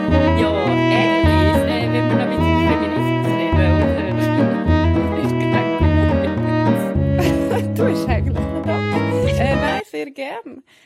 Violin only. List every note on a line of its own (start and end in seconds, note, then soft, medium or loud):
0.11 0.21 C#4 loud
0.11 0.15 D#4 loud
0.19 0.28 D#4 loud
0.27 0.54 E4 medium
0.55 0.69 G#4 medium
0.67 1.27 E4 loud
1.26 1.56 D#4 loud
1.55 1.71 C#4 loud
1.69 1.82 D#4 medium
1.83 2.14 D#4 medium
2.13 2.29 C#4 medium
2.27 2.42 D#4 medium
2.40 2.70 E4 loud
2.69 3.00 D#4 medium
2.98 3.25 E4 loud
3.26 3.58 E4 medium
3.56 3.85 D#4 loud
3.83 4.00 C#4 medium
3.98 4.10 D#4 medium
4.11 4.40 D#4 loud
4.39 4.56 C#4 medium
4.54 4.66 D#4 medium
4.67 4.85 D#4 loud
4.84 5.13 E4 medium
5.11 5.27 G#4 medium
5.25 5.84 E4 medium
5.83 6.13 D#4 loud
6.11 6.28 C#4 medium
6.27 6.39 D#4 medium
6.40 6.69 D#4 medium
6.68 6.95 C#4 medium
6.97 7.77 C#4 medium
8.68 8.97 G#4 medium
8.96 9.12 A#4 medium
9.11 9.26 B4 medium
9.24 9.55 C#5 medium
9.54 9.69 D#5 medium
9.68 9.81 G5 medium